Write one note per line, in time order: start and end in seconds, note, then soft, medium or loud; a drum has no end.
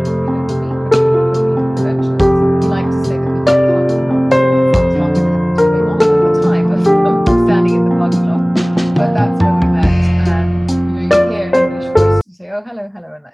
0.00 2.16 F2 medium
0.00 0.47 C3 soft
0.00 0.97 C5 medium
0.05 1.34 A3 soft
0.05 closed hi-hat soft
0.28 0.69 C4 soft
0.49 0.91 C3 soft
0.49 closed hi-hat soft
0.71 1.55 C4 soft
0.91 1.77 C3 soft
0.91 2.15 A4 medium
0.91 cross-stick medium
0.91 closed hi-hat medium
1.14 2.79 F4 soft
1.34 2.62 A3 soft
1.34 closed hi-hat soft
1.57 1.97 C4 soft
1.77 2.40 C3 soft
1.77 closed hi-hat soft
1.99 2.83 C4 soft
2.19 4.70 F2 medium
2.19 3.51 G4 medium
2.19 kick medium
2.19 closed hi-hat medium
2.41 3.04 C3 soft
2.61 3.88 A3 soft
2.61 closed hi-hat soft
2.84 3.25 C4 soft
3.04 3.45 C3 soft
3.04 closed hi-hat soft
3.27 4.09 C4 soft
3.47 4.30 C3 soft
3.47 4.34 D5 medium
3.47 cross-stick medium
3.47 closed hi-hat medium
3.68 4.71 F4 soft
3.89 4.71 A3 soft
3.89 closed hi-hat soft
4.11 4.51 C4 soft
4.31 4.73 C3 soft
4.31 5.62 C5 medium
4.31 closed hi-hat soft
4.53 4.73 C4 soft
4.73 7.23 F2 medium
4.73 kick medium
4.73 closed hi-hat medium
4.95 5.57 D3 soft
5.15 6.42 F3 soft
5.15 closed hi-hat soft
5.58 5.99 D3 soft
5.58 6.02 A#4 medium
5.58 closed hi-hat soft
5.80 6.63 A3 soft
6.00 6.83 D3 soft
6.00 6.88 A4 medium
6.00 cross-stick medium
6.00 closed hi-hat medium
6.22 7.25 F4 soft
6.42 7.26 F3 soft
6.42 closed hi-hat soft
6.65 7.04 A3 soft
6.85 7.26 D3 soft
6.85 7.29 G4 medium
6.85 closed hi-hat soft
7.05 7.26 A3 soft
7.26 9.79 A#2 medium
7.26 9.37 F4 medium
7.26 kick medium
7.26 closed hi-hat medium
7.48 8.11 F3 soft
7.68 8.96 A#3 soft
7.68 closed hi-hat soft
7.91 8.33 C4 soft
8.12 8.54 F3 soft
8.12 closed hi-hat soft
8.35 8.75 C4 soft
8.55 9.40 F3 soft
8.55 snare soft
8.76 9.18 C4 soft
8.76 snare soft
8.96 9.81 A#3 soft
8.96 9.38 F5 soft
8.96 high tom medium
9.18 9.61 C4 soft
9.18 mid tom soft
9.40 9.82 F3 soft
9.40 9.81 A5 medium
9.40 mid tom medium
9.62 9.83 C4 soft
9.62 floor tom medium
9.83 11.93 F1 medium
9.83 12.21 F3 soft
9.83 kick medium
9.83 crash medium
10.26 11.11 F4 soft
10.26 closed hi-hat soft
10.69 11.53 C4 soft
10.69 closed hi-hat medium
11.11 11.95 F4 soft
11.11 11.21 D5 medium
11.11 cross-stick medium
11.11 closed hi-hat medium
11.53 12.21 C4 soft
11.53 11.63 C5 medium
11.53 closed hi-hat soft
11.95 12.21 G1 medium
11.95 12.21 F4 soft
11.95 12.21 A4 medium
11.95 closed hi-hat medium